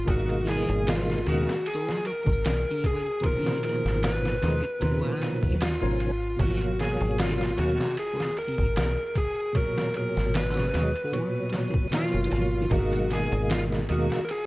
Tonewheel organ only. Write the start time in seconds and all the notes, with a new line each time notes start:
0.05 B2 D#3 G#3
0.09 A#3
1.25 B2 D#3 G#3 A#3
3.21 B2 D#3 F3
3.25 A#2
4.41 B2 D#3 F3 G#3
4.80 A#2 B2 D#3 F3
5.81 B2 D#3 F3 C#4
6.37 B2 F#3
6.41 A#3
7.56 B2 F#3 A#3
9.53 B2 F#3
9.57 A#2
10.72 B2 F#3 G#3
11.12 A#2 B2 F#3
11.91 B2 F#3 A#3
12.68 B2 D#3 G#3
12.73 A#3
13.88 B2 D#3 G#3 A#3